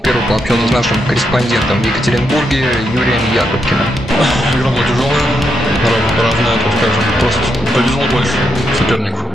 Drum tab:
CC |x-x-x-x-x-x-x-x-|x-x-x-x-x-x-x-x-|x-x-x-x-x-x-x-x-|x-x-x-x-x-x-x---|
SD |----o-------o---|----o-------o---|----o-------o---|----o-------o-o-|
FT |----------------|----------------|----------------|---------------o|
BD |o--o--o-o-----o-|o--o--o-o-----o-|o--o--o-o-----o-|o--o--o-o-------|

CC |x-x-x-x-x-x-x-x-|
SD |----o-------o---|
FT |----------------|
BD |o--o--o-o-----o-|